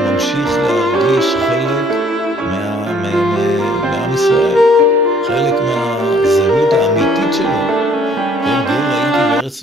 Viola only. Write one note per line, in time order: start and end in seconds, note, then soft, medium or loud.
0.00 0.24 C4 medium
0.22 0.70 D4 loud
0.68 0.96 F4 loud
0.94 1.19 G4 loud
1.17 1.65 E4 loud
1.66 2.82 E4 medium
3.12 3.38 F4 medium
3.36 3.59 G4 medium
3.60 4.04 F4 medium
4.07 4.52 G4 loud
4.55 4.77 A#4 loud
5.03 5.29 F4 medium
5.28 5.50 G4 medium
5.51 5.96 F4 medium
5.98 6.50 G4 loud
6.49 6.72 A#4 loud
6.98 7.24 C#4 loud
7.23 7.95 D4 medium
7.93 8.41 C#4 loud
8.42 8.64 C#4 loud
8.67 9.41 D4 loud